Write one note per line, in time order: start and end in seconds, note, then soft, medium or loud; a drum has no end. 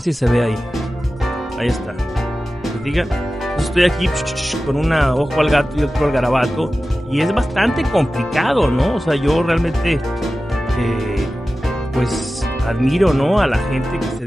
0.26 0.67 A#1 medium
0.26 1.00 A#2 medium
0.26 1.20 F3 medium
0.26 0.84 A#3 medium
0.26 1.20 A#3 medium
0.26 0.56 D4 medium
0.26 0.84 F4 medium
0.26 0.56 A4 medium
0.26 0.85 A4 medium
0.26 0.85 D5 medium
0.26 kick loud
0.26 closed hi-hat medium
0.56 0.74 C5 soft
0.56 0.74 A5 medium
0.56 closed hi-hat medium
0.73 1.14 C2 medium
0.73 1.03 A4 medium
0.73 1.03 F5 medium
0.73 snare loud
0.73 closed hi-hat medium
1.04 1.21 D4 soft
1.04 1.21 A#4 medium
1.04 kick medium
1.04 closed hi-hat soft
1.20 1.62 D2 medium
1.20 1.94 D3 medium
1.20 2.15 F#3 medium
1.20 1.45 C4 medium
1.20 2.15 C4 medium
1.20 1.68 D4 medium
1.20 1.45 F#4 medium
1.20 1.45 A#4 medium
1.20 1.68 A#4 medium
1.20 1.46 D5 medium
1.20 kick loud
1.20 closed hi-hat medium
1.51 1.68 A#5 medium
1.51 closed hi-hat medium
1.69 2.09 F#2 medium
1.69 1.98 D4 soft
1.69 1.97 A#4 medium
1.69 1.98 C5 medium
1.69 1.97 F#5 medium
1.69 kick medium
1.69 snare loud
1.69 closed hi-hat medium
1.98 2.44 F#4 medium
1.98 2.44 A4 medium
1.98 2.43 D5 medium
1.98 2.44 D5 medium
1.98 kick medium
1.98 closed hi-hat medium
2.07 snare soft
2.15 2.56 A#1 medium
2.15 2.89 A#2 medium
2.15 3.09 G3 medium
2.15 2.73 D4 medium
2.15 3.08 D4 medium
2.15 2.45 F4 medium
2.15 2.74 G4 medium
2.15 2.45 A#4 medium
2.15 2.74 A#4 medium
2.15 2.74 F5 medium
2.15 kick loud
2.15 closed hi-hat medium
2.46 2.63 F4 soft
2.46 2.63 D5 medium
2.46 closed hi-hat medium
2.63 3.04 A1 medium
2.63 2.92 A4 soft
2.63 2.92 F5 medium
2.63 snare loud
2.63 closed hi-hat medium
2.93 3.08 F4 soft
2.93 3.38 D5 medium
2.93 kick medium
2.93 closed hi-hat soft
3.02 snare soft
3.09 3.51 G1 medium
3.09 3.84 G2 medium
3.09 4.03 G3 medium
3.09 4.03 D4 medium
3.09 3.34 D4 medium
3.09 4.03 F4 medium
3.09 3.35 G4 medium
3.09 3.57 B4 medium
3.09 3.35 B4 medium
3.09 3.35 F5 medium
3.09 kick loud
3.09 closed hi-hat medium
3.39 3.63 D4 medium
3.39 3.63 G4 medium
3.39 3.63 B4 medium
3.39 3.64 D5 medium
3.39 3.49 B5 medium
3.39 closed hi-hat medium
3.49 3.58 G5 medium
3.58 3.99 B1 medium
3.58 3.87 A4 medium
3.58 3.88 F5 medium
3.58 3.87 F5 medium
3.58 kick medium
3.58 snare medium
3.58 closed hi-hat medium
3.88 3.98 D4 medium
3.88 3.98 G4 medium
3.88 3.99 B4 medium
3.88 4.34 B4 soft
3.88 3.99 F5 medium
3.88 4.33 G5 medium
3.88 kick medium
3.88 closed hi-hat medium
3.97 snare soft
4.05 4.46 C2 medium
4.05 4.79 C3 medium
4.05 5.92 G3 medium
4.05 4.63 C4 medium
4.05 5.92 C4 medium
4.05 5.46 D#4 medium
4.05 4.63 G4 medium
4.05 4.64 A#4 medium
4.05 5.46 A#4 medium
4.05 4.13 D5 medium
4.05 kick loud
4.05 closed hi-hat medium
4.12 4.67 D#5 medium
4.35 closed hi-hat medium
4.53 4.78 A#1 medium
4.53 snare loud
4.53 closed hi-hat medium
4.83 4.98 D#2 medium
4.83 kick medium
4.83 closed hi-hat medium
4.92 snare soft
5.01 5.41 C2 medium
5.01 kick loud
5.01 closed hi-hat medium
5.30 5.53 C4 medium
5.30 5.53 G4 medium
5.30 5.48 A#4 medium
5.30 5.49 D#5 medium
5.30 closed hi-hat medium
5.48 5.88 E1 medium
5.48 5.77 D4 medium
5.48 5.76 A4 medium
5.48 5.76 A#4 medium
5.48 5.76 D5 medium
5.48 kick medium
5.48 snare loud
5.48 closed hi-hat medium
5.78 5.96 D#4 soft
5.78 6.23 A#4 soft
5.78 6.23 C5 medium
5.78 5.95 D#5 medium
5.78 kick medium
5.78 closed hi-hat medium
5.86 snare soft
5.95 6.35 F1 medium
5.95 7.82 F3 medium
5.95 6.53 C4 medium
5.95 7.82 C4 medium
5.95 7.82 D#4 medium
5.95 6.53 F4 medium
5.95 6.53 A4 medium
5.95 7.82 A4 medium
5.95 6.53 D#5 medium
5.95 kick medium
5.95 closed hi-hat medium
6.25 closed hi-hat medium
6.42 6.83 G1 medium
6.42 snare loud
6.42 closed hi-hat medium
6.73 kick medium
6.73 closed hi-hat medium
6.82 snare soft
6.90 7.30 A1 medium
6.90 kick medium
6.90 closed hi-hat medium
7.19 7.42 C4 medium
7.19 7.42 F4 medium
7.19 7.43 A4 medium
7.19 7.43 D#5 medium
7.19 closed hi-hat medium
7.37 7.62 C2 medium
7.37 kick medium
7.37 snare soft
7.67 7.82 F1 medium
7.67 7.77 C4 medium
7.67 7.77 F4 medium
7.67 7.78 A4 medium
7.67 7.78 D5 medium
7.67 mid tom medium
7.76 floor tom medium
7.83 8.25 A#1 loud
7.83 8.57 A#2 medium
7.83 8.78 F3 medium
7.83 8.01 A#3 medium
7.83 8.78 A#3 medium
7.83 7.92 C4 medium
7.83 8.02 F4 medium
7.83 8.02 A4 medium
7.83 8.78 A4 medium
7.83 8.02 D5 medium
7.83 kick loud
7.83 closed hi-hat medium
7.91 8.78 D4 medium
8.14 8.37 A#3 medium
8.14 8.37 F4 medium
8.14 8.37 A4 medium
8.14 8.38 C5 medium
8.14 closed hi-hat medium
8.32 8.72 C2 medium
8.32 snare loud
8.32 closed hi-hat medium
8.61 8.79 A#3 medium
8.61 8.79 F4 medium
8.61 8.80 A4 medium
8.61 8.79 A#4 medium
8.61 8.80 C5 medium
8.61 kick medium
8.61 closed hi-hat soft
8.78 9.20 D2 medium
8.78 9.52 D3 medium
8.78 9.73 F#3 medium
8.78 9.71 A3 medium
8.78 9.60 C4 medium
8.78 9.72 C4 medium
8.78 9.71 C4 medium
8.78 9.72 D4 medium
8.78 9.60 F#4 medium
8.78 9.70 F#4 medium
8.78 9.72 C5 medium
8.78 9.61 D5 medium
8.78 9.60 A#5 medium
8.78 kick medium
8.78 closed hi-hat medium
9.10 closed hi-hat medium
9.27 9.67 A1 medium
9.27 kick medium
9.27 snare medium
9.27 closed hi-hat medium
9.57 kick medium
9.57 closed hi-hat medium
9.66 snare soft
9.73 10.15 A#1 medium
9.73 10.47 A#2 medium
9.73 10.67 F3 medium
9.73 9.91 A#3 medium
9.73 10.67 A#3 soft
9.73 10.68 D4 medium
9.73 10.65 D4 medium
9.73 9.92 F4 medium
9.73 10.67 G4 medium
9.73 10.22 G4 medium
9.73 9.92 G4 medium
9.73 9.92 D5 medium
9.73 kick medium
9.73 closed hi-hat medium
10.03 10.26 A#3 medium
10.03 10.26 F4 medium
10.03 10.27 G4 medium
10.03 10.27 A#4 medium
10.03 closed hi-hat medium
10.21 10.62 A1 medium
10.21 10.50 A#4 medium
10.21 snare loud
10.21 closed hi-hat medium
10.50 10.68 A#3 medium
10.50 10.66 F4 medium
10.50 10.67 G4 medium
10.50 10.68 A4 medium
10.50 10.68 D5 medium
10.50 kick medium
10.50 closed hi-hat medium
10.67 11.10 G1 medium
10.67 11.42 G2 medium
10.67 11.62 F3 medium
10.67 10.76 A3 soft
10.67 11.49 B3 medium
10.67 11.62 D4 medium
10.67 11.61 D4 medium
10.67 11.49 F4 medium
10.67 11.61 F4 medium
10.67 11.50 G4 medium
10.67 11.62 G4 medium
10.67 11.50 D5 medium
10.67 kick loud
10.67 closed hi-hat medium
10.71 11.65 B3 soft
10.71 11.18 B4 medium
10.99 closed hi-hat medium
11.17 11.57 B1 medium
11.17 kick medium
11.17 snare medium
11.17 closed hi-hat medium
11.47 kick medium
11.47 closed hi-hat medium
11.55 snare soft
11.63 12.04 C2 loud
11.63 12.38 C3 medium
11.63 11.72 D3 medium
11.63 11.81 A#3 medium
11.63 13.50 A#3 medium
11.63 13.51 C4 medium
11.63 11.81 D#4 medium
11.63 13.50 G4 medium
11.63 11.82 G4 medium
11.63 11.82 C5 medium
11.63 kick loud
11.63 closed hi-hat medium
11.71 13.53 D#3 medium
11.93 12.17 A#3 medium
11.93 12.17 D#4 medium
11.93 12.17 G4 medium
11.93 12.18 A#4 medium
11.93 closed hi-hat medium
12.11 12.51 G1 medium
12.11 snare loud
12.11 closed hi-hat medium
12.41 12.95 A#3 medium
12.41 12.95 D#4 medium
12.41 12.95 G4 medium
12.41 12.58 C5 medium
12.41 12.96 D5 medium
12.41 kick medium
12.41 closed hi-hat medium
12.59 13.00 A#1 medium
12.59 13.50 A#3 medium
12.59 13.50 D#4 medium
12.59 13.54 G4 medium
12.59 kick loud
12.59 closed hi-hat medium
12.89 closed hi-hat medium
13.07 13.47 E1 medium
13.07 kick medium
13.07 snare medium
13.07 closed hi-hat medium
13.37 kick medium
13.37 closed hi-hat medium
13.54 13.94 F1 loud
13.54 14.21 D#3 medium
13.54 13.71 A3 medium
13.54 14.21 A3 medium
13.54 14.01 C4 medium
13.54 14.21 C4 soft
13.54 13.72 D#4 medium
13.54 13.62 D#4 soft
13.54 14.21 D#4 medium
13.54 13.72 F4 medium
13.54 14.02 A4 medium
13.54 13.73 C5 medium
13.54 kick loud
13.54 closed hi-hat medium
13.61 14.21 F4 medium
13.83 14.07 A3 medium
13.83 14.07 D#4 medium
13.83 14.07 F4 medium
13.83 14.08 C5 medium
13.83 closed hi-hat medium
14.01 14.21 A1 medium
14.01 14.21 A3 medium
14.01 14.21 C4 medium
14.01 14.21 F4 medium
14.01 snare loud
14.01 closed hi-hat medium